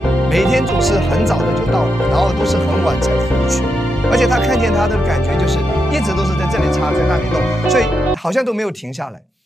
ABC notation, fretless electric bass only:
X:1
M:4/4
L:1/8
Q:"Swing" 1/4=147
K:F
V:1 name="Fretless electric bass" clef=bass
C,,2 A,,, G,,, F,,,2 A,,,2 | B,,,2 C,, D,, F,,2 =B,,,2 | C,,2 B,,, G,,, C,,2 E,,,2 | F,,,2 C,,2 D,,2 _D,,2 |
D,,2 C,, B,,, A,,,2 ^F,,,2 |]